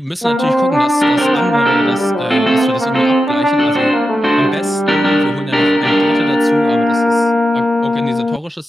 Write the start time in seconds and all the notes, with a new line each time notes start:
0.23 A#3
0.39 C4
0.72 D4
0.87 D4
1.01 D4 G4 A#4
1.17 C4 D4 G4 A#4
1.35 A#3
1.51 A#3
1.65 D4 G4 A4
1.83 G3
2.00 G3
2.15 F3
2.30 A3 C4 F4 A4
2.46 C4 F4 A4
2.63 C4
2.79 A#3
2.94 C4 F4 A4
3.27 D4
3.43 D4
3.59 D4 F#4 A4
3.75 C4 D4 F#4 C5
3.92 A#3
4.08 A3
4.24 D4 F#4 C5
4.41 G3
4.88 D4 G4 A#4
5.04 D4 G4 A#4
5.52 D4 G4 A#4
5.83 A#3 D4 G4 A#4